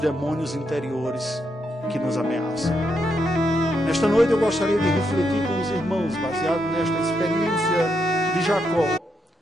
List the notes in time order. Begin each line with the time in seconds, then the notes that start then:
Already playing: F#2 A3 F#4 A4 E5 F#5 B5
0.07 A5
0.26 B2 A5
0.46 A4
0.66 A3 G#5
0.86 A5
1.05 D#5
1.25 C#5
1.44 D#5
1.63 A5
1.82 G#3 D#4 D#5
2.04 A4
2.23 A3 B3 G#5
2.43 A5
2.58 C#4
2.62 E1 E2
2.72 D#4
2.82 E4 G#4
2.90 F#4
2.97 G#4
3.01 F#4 A4
3.11 G#4
3.18 E4 G#4
3.26 F#4
3.36 E4
3.54 G#4
3.72 C#4 F#4
3.90 G#4
4.07 F#4
4.24 G#4
4.43 D#4 A4
4.61 G#4
4.78 G1 G2 D4
4.95 B3 G4
5.12 C#4 D4
5.29 G4
5.45 B3 D4
5.63 G4
5.80 A3 D4
5.97 E4
6.14 D4 G4
6.31 D4 F#4
6.48 E4
6.64 G4
6.80 A1 A2
6.97 F#4
7.13 E4
7.30 F#4
7.47 C4 A4
7.63 F#4
7.80 E4 F#4
7.97 F#4
8.13 E4
8.27 F#4
8.45 G#4
8.60 F#4
8.65 E4
8.75 A1 A2 F#4
8.91 D#4